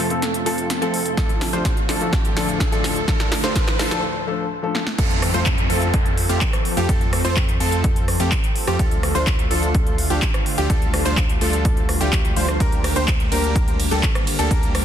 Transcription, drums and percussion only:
0.10 closed hi-hat soft
0.22 snare medium
0.22 closed hi-hat medium
0.34 closed hi-hat soft
0.46 open hi-hat loud
0.58 closed hi-hat soft
0.70 snare medium
0.70 closed hi-hat medium
0.82 closed hi-hat soft
0.94 open hi-hat medium
1.06 closed hi-hat soft
1.17 kick loud
1.17 snare medium
1.17 closed hi-hat medium
1.29 closed hi-hat soft
1.41 snare medium
1.41 open hi-hat loud
1.53 closed hi-hat soft
1.65 kick loud
1.65 snare medium
1.65 closed hi-hat medium
1.77 closed hi-hat soft
1.89 snare medium
1.89 open hi-hat medium
2.01 closed hi-hat soft
2.13 kick loud
2.13 snare medium
2.13 closed hi-hat medium
2.25 closed hi-hat soft
2.37 snare medium
2.37 open hi-hat loud
2.49 closed hi-hat soft
2.60 kick loud
2.60 snare medium
2.60 closed hi-hat medium
2.72 closed hi-hat soft
2.84 snare medium
2.84 open hi-hat loud
2.96 closed hi-hat soft
3.08 kick loud
3.08 snare medium
3.08 closed hi-hat medium
3.20 snare medium
3.20 closed hi-hat soft
3.32 snare medium
3.32 open hi-hat loud
3.44 snare medium
3.44 closed hi-hat soft
3.56 kick loud
3.56 snare loud
3.56 closed hi-hat medium
3.68 snare medium
3.68 closed hi-hat soft
3.79 snare loud
3.79 open hi-hat medium
3.91 snare medium
3.91 closed hi-hat soft
4.75 snare medium
4.87 snare medium
4.98 kick loud
4.98 closed hi-hat loud
4.98 crash loud
5.10 closed hi-hat soft
5.22 cross-stick medium
5.22 open hi-hat loud
5.34 closed hi-hat soft
5.46 kick loud
5.46 clap loud
5.46 closed hi-hat loud
5.58 closed hi-hat soft
5.70 open hi-hat medium
5.82 closed hi-hat soft
5.94 kick loud
5.94 closed hi-hat loud
6.06 closed hi-hat soft
6.17 open hi-hat loud
6.29 closed hi-hat soft
6.41 kick loud
6.41 clap loud
6.41 closed hi-hat medium
6.53 cross-stick medium
6.53 closed hi-hat soft
6.65 open hi-hat medium
6.77 closed hi-hat soft
6.89 kick loud
6.89 closed hi-hat medium
7.01 closed hi-hat soft
7.13 cross-stick medium
7.13 open hi-hat loud
7.25 closed hi-hat soft
7.37 kick loud
7.37 clap loud
7.37 closed hi-hat medium
7.49 closed hi-hat soft
7.60 open hi-hat loud
7.72 closed hi-hat soft
7.84 kick loud
7.84 closed hi-hat loud
7.96 closed hi-hat soft
8.08 cross-stick medium
8.08 open hi-hat loud
8.20 closed hi-hat soft
8.32 kick loud
8.32 clap loud
8.32 closed hi-hat medium
8.44 closed hi-hat soft
8.56 open hi-hat loud
8.67 cross-stick medium
8.67 closed hi-hat soft
8.79 kick loud
8.79 closed hi-hat medium
8.91 closed hi-hat soft
9.03 cross-stick medium
9.03 open hi-hat loud
9.15 closed hi-hat soft
9.27 kick loud
9.27 clap loud
9.27 closed hi-hat medium
9.39 closed hi-hat soft
9.51 open hi-hat loud
9.63 closed hi-hat soft
9.75 kick loud
9.75 closed hi-hat medium
9.87 closed hi-hat soft
9.98 open hi-hat loud
10.10 closed hi-hat soft
10.22 kick loud
10.22 clap loud
10.22 closed hi-hat medium
10.34 cross-stick medium
10.34 closed hi-hat soft
10.46 open hi-hat loud
10.58 closed hi-hat soft
10.70 kick loud
10.70 closed hi-hat medium
10.82 closed hi-hat soft
10.94 cross-stick medium
10.94 open hi-hat loud
11.06 closed hi-hat soft
11.17 kick loud
11.17 clap loud
11.17 closed hi-hat medium
11.29 closed hi-hat soft
11.41 open hi-hat loud
11.53 closed hi-hat soft
11.65 kick loud
11.65 closed hi-hat medium
11.77 closed hi-hat soft
11.89 cross-stick medium
11.89 open hi-hat loud
12.01 closed hi-hat soft
12.13 kick loud
12.13 clap loud
12.13 closed hi-hat medium
12.25 closed hi-hat soft
12.37 open hi-hat medium
12.48 cross-stick medium
12.48 closed hi-hat soft
12.60 kick loud
12.60 closed hi-hat medium
12.72 closed hi-hat soft
12.84 cross-stick medium
12.84 open hi-hat loud
12.84 ride medium
12.96 closed hi-hat soft
13.08 kick loud
13.08 clap loud
13.08 closed hi-hat medium
13.20 closed hi-hat soft
13.32 open hi-hat medium
13.32 ride medium
13.44 closed hi-hat soft
13.56 kick loud
13.56 closed hi-hat medium
13.68 closed hi-hat soft
13.80 open hi-hat loud
13.80 ride medium
13.92 closed hi-hat soft
14.03 kick loud
14.03 clap loud
14.03 closed hi-hat medium
14.15 cross-stick medium
14.15 closed hi-hat soft
14.27 open hi-hat medium
14.27 ride medium
14.39 closed hi-hat soft
14.51 kick loud
14.51 closed hi-hat medium
14.63 closed hi-hat soft
14.75 cross-stick medium
14.75 open hi-hat loud
14.75 ride medium

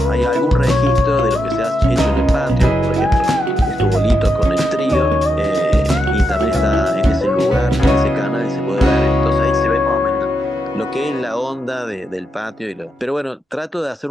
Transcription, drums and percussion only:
0.21 snare soft
0.33 closed hi-hat medium
0.51 kick loud
0.63 closed hi-hat medium
0.68 snare loud
0.68 clap medium
0.95 kick loud
0.95 closed hi-hat medium
1.31 closed hi-hat medium
1.64 closed hi-hat medium
1.81 kick medium
1.81 closed hi-hat soft
1.96 snare loud
1.96 clap medium
1.96 closed hi-hat medium
2.29 kick loud
2.29 closed hi-hat medium
2.47 closed hi-hat soft
2.60 kick loud
2.60 closed hi-hat medium
2.82 snare soft
2.94 closed hi-hat medium
3.12 kick loud
3.12 snare soft
3.12 closed hi-hat soft
3.24 closed hi-hat medium
3.29 snare loud
3.29 clap medium
3.56 kick loud
3.56 open hi-hat medium
3.78 closed hi-hat soft
3.92 closed hi-hat loud
4.10 kick loud
4.25 kick medium
4.25 closed hi-hat medium
4.42 kick medium
4.42 closed hi-hat soft
4.57 snare loud
4.57 clap medium
4.57 closed hi-hat medium
4.89 closed hi-hat medium
5.21 closed hi-hat medium
5.43 snare soft
5.55 closed hi-hat medium
5.73 kick loud
5.73 snare soft
5.73 closed hi-hat soft
5.85 closed hi-hat medium
5.90 snare loud
5.90 clap medium
6.17 kick medium
6.17 open hi-hat medium
6.40 closed hi-hat soft
6.53 closed hi-hat medium
6.86 closed hi-hat medium
7.03 kick loud
7.03 closed hi-hat soft
7.39 snare medium
7.72 snare loud
7.83 kick loud
7.83 snare medium
8.81 kick loud
8.81 crash medium

